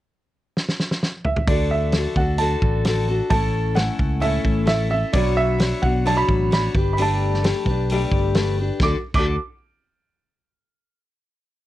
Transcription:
0.57 snare medium
0.69 snare medium
0.80 snare medium
0.91 snare medium
1.03 snare medium
1.25 1.49 E5 medium
1.25 mid tom medium
1.36 mid tom medium
1.47 2.05 D2 medium
1.47 1.93 D3 medium
1.47 1.94 D4 medium
1.47 1.94 F#4 medium
1.47 1.97 A4 medium
1.47 1.71 D5 medium
1.47 kick loud
1.47 open hi-hat soft
1.71 2.14 E5 medium
1.92 2.17 D3 medium
1.92 2.18 D4 medium
1.92 snare medium
1.92 open hi-hat soft
1.97 2.17 F#4 medium
1.97 2.15 A4 medium
2.16 2.55 D2 medium
2.16 2.39 D4 soft
2.16 2.39 F#4 soft
2.16 2.39 A4 soft
2.16 2.38 F#5 medium
2.16 kick medium
2.38 2.84 D3 medium
2.38 2.86 D4 medium
2.38 2.86 F#4 medium
2.38 2.86 A4 medium
2.38 3.28 A5 medium
2.38 open hi-hat soft
2.62 3.20 A1 medium
2.62 kick medium
2.85 3.08 D3 medium
2.85 3.09 D4 medium
2.85 3.08 F#4 medium
2.85 snare medium
2.85 open hi-hat soft
2.89 3.06 A4 medium
3.08 3.31 D4 soft
3.08 3.31 F#4 soft
3.08 3.31 A4 medium
3.30 3.89 A1 medium
3.30 3.76 A2 medium
3.30 3.74 A3 medium
3.30 3.75 C#4 medium
3.30 3.76 E4 medium
3.30 3.76 A4 medium
3.30 3.73 A5 medium
3.30 kick loud
3.30 open hi-hat soft
3.75 4.20 A3 medium
3.75 4.21 C#4 medium
3.75 4.21 E4 medium
3.75 4.22 A4 medium
3.75 4.23 F#5 medium
3.75 snare medium
3.75 open hi-hat soft
3.99 4.38 C#2 medium
3.99 kick medium
4.20 4.67 A2 medium
4.20 4.64 A3 medium
4.20 4.66 C#4 medium
4.20 4.67 E4 medium
4.20 4.67 A4 medium
4.20 4.66 E5 medium
4.20 open hi-hat soft
4.44 5.03 A1 medium
4.44 kick medium
4.66 4.90 A3 soft
4.66 4.91 C#4 medium
4.66 4.91 E4 medium
4.66 4.89 A4 medium
4.66 4.89 E5 medium
4.66 snare medium
4.66 open hi-hat soft
4.90 5.15 C#4 soft
4.90 5.14 E4 soft
4.90 5.13 A4 soft
4.90 5.15 E5 medium
5.13 5.72 B1 medium
5.13 5.59 B2 medium
5.13 5.60 F#3 medium
5.13 5.58 B3 medium
5.13 5.60 D4 medium
5.13 5.61 F#4 medium
5.13 5.61 C#5 medium
5.13 5.37 D5 medium
5.13 kick loud
5.13 open hi-hat soft
5.37 5.84 E5 loud
5.58 5.82 B3 medium
5.58 5.83 D4 medium
5.58 5.82 F#4 medium
5.58 5.81 C#5 medium
5.58 snare loud
5.58 open hi-hat soft
5.82 6.22 B1 medium
5.82 6.05 B3 soft
5.82 6.04 D4 soft
5.82 6.05 F#4 soft
5.82 6.05 C#5 soft
5.82 6.06 F#5 medium
5.82 kick medium
6.05 6.52 B2 medium
6.05 6.51 F#3 medium
6.05 6.49 B3 medium
6.05 6.52 D4 medium
6.05 6.51 F#4 medium
6.05 6.52 C#5 medium
6.05 6.18 A5 medium
6.05 open hi-hat soft
6.17 6.49 B5 loud
6.29 6.67 A1 medium
6.29 kick medium
6.51 6.74 B3 soft
6.51 6.75 D4 medium
6.51 6.75 F#4 medium
6.51 6.74 C#5 medium
6.51 6.92 B5 medium
6.51 snare medium
6.51 open hi-hat soft
6.74 7.52 G1 medium
6.74 6.98 D4 soft
6.74 6.98 G4 soft
6.74 6.98 B4 soft
6.74 kick medium
6.93 6.99 B5 medium
6.97 7.43 G3 medium
6.97 7.41 A3 medium
6.97 7.43 D4 medium
6.97 7.44 G4 medium
6.97 7.44 B4 medium
6.97 open hi-hat soft
7.02 8.33 A5 medium
7.34 snare soft
7.42 7.66 A3 medium
7.42 7.66 D4 medium
7.42 7.67 G4 medium
7.42 7.66 B4 medium
7.42 snare medium
7.42 open hi-hat soft
7.65 8.04 B1 medium
7.65 7.90 G4 soft
7.65 7.89 B4 medium
7.65 kick medium
7.70 7.91 D4 soft
7.90 8.36 G3 medium
7.90 8.34 A3 medium
7.90 8.35 D4 medium
7.90 8.36 G4 medium
7.90 8.36 B4 medium
7.90 open hi-hat soft
8.12 8.69 G1 medium
8.12 kick medium
8.35 8.58 A3 medium
8.35 8.58 D4 medium
8.35 8.58 G4 medium
8.35 snare loud
8.35 open hi-hat soft
8.39 8.57 B4 medium
8.58 8.81 D4 soft
8.58 8.81 G4 soft
8.58 8.81 B4 soft
8.80 8.93 D2 medium
8.80 8.95 D3 medium
8.80 8.95 D4 medium
8.80 8.94 D6 medium
8.80 kick medium
8.80 snare medium
8.84 8.96 F#4 medium
8.84 8.96 A4 medium
9.14 9.36 D2 medium
9.14 9.34 D3 medium
9.14 9.34 D4 medium
9.14 9.36 D6 medium
9.14 kick medium
9.14 crash medium
9.19 9.35 F#4 medium
9.19 9.35 A4 medium

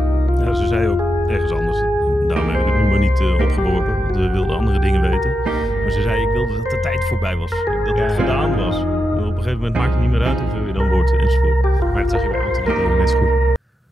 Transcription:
0.00 0.42 C2 medium
0.00 0.27 D#4 medium
0.28 0.45 F4 medium
0.46 1.45 F1 medium
0.46 1.00 F4 medium
0.99 1.33 G#4 medium
1.34 2.32 G#4 medium
1.48 1.97 G#1 medium
2.00 2.48 C#2 medium
2.36 3.01 A#3 medium
2.36 3.01 D#4 medium
2.36 3.01 G4 medium
2.51 3.51 C2 medium
2.51 3.42 C5 loud
3.39 3.54 A#3 soft
3.39 3.55 D#4 soft
3.39 3.55 G4 medium
3.39 3.48 A#4 medium
3.55 4.55 G1 medium
3.55 4.10 G4 medium
4.10 4.44 F#4 medium
4.43 4.58 G4 medium
4.58 5.06 C2 medium
4.58 5.12 G4 medium
5.10 5.58 A#1 medium
5.10 5.45 A#4 medium
5.46 5.61 A#3 medium
5.46 5.61 D#4 medium
5.46 5.61 G4 medium
5.46 6.45 A#4 medium
5.61 6.44 G1 medium
6.48 6.56 G1 soft
6.65 7.47 F1 medium
6.65 7.13 C5 medium
7.50 7.59 F1 soft
7.50 7.68 A#4 medium
7.67 8.67 G#1 medium
7.67 8.15 G#4 medium
8.18 8.98 F3 medium
8.18 8.99 C4 medium
8.18 8.99 D#4 medium
8.18 8.54 F4 medium
8.18 8.99 G#4 medium
8.54 9.19 D#4 medium
8.71 9.53 F1 medium
9.56 9.72 F#1 medium
9.72 10.21 C2 medium
9.72 10.06 F3 medium
9.72 10.06 C4 medium
9.72 10.06 D#4 medium
9.72 10.06 G#4 medium
10.24 10.73 A#1 medium
10.24 10.56 F3 medium
10.24 10.57 C4 medium
10.24 10.57 D#4 medium
10.24 10.57 G#4 medium
10.76 11.76 C2 medium
10.76 11.61 A#4 medium
11.64 11.80 G4 medium
11.79 12.28 G1 medium
11.79 12.17 F4 medium
12.15 12.31 A#4 medium
12.32 12.80 A#1 medium
12.32 12.65 C5 medium
12.66 13.33 A#3 medium
12.66 13.33 D#4 medium
12.66 13.34 G4 medium
12.66 13.56 A#4 medium
12.83 13.56 C2 medium

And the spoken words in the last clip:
Ja, ze zei ook ergens anders. Daarom heb ik het nu maar niet eh, opgeworpen. Want we wilden andere dingen weten. Maar ze zei, ik wilde dat de tijd voorbij was. Dat Ja, het gedaan ja, ja. was. En op een gegeven moment maakt het niet meer uit hoeveel je dan wordt enzovoort. Maar dat zag je bij Antoinette de Jong net zo goed.